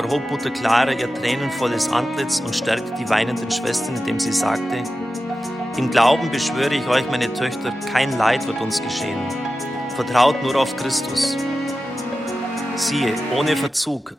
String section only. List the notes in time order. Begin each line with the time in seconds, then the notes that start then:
Already playing: C#3 E3 G#3 C#4
0.40 F#3 B3 D#4
2.78 A#3 F#4
5.14 D#3 F#4
7.53 C#3 E3 G#3 E4
9.89 F#3 B3 D#4
12.27 C#3 F#4 A#4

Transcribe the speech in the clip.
erhob Mutter Clara ihr tränenvolles Antlitz und stärkte die weinenden Schwestern, indem sie sagte, im Glauben beschwöre ich euch, meine Töchter, kein Leid wird uns geschehen. Vertraut nur auf Christus. Siehe, ohne Verzug,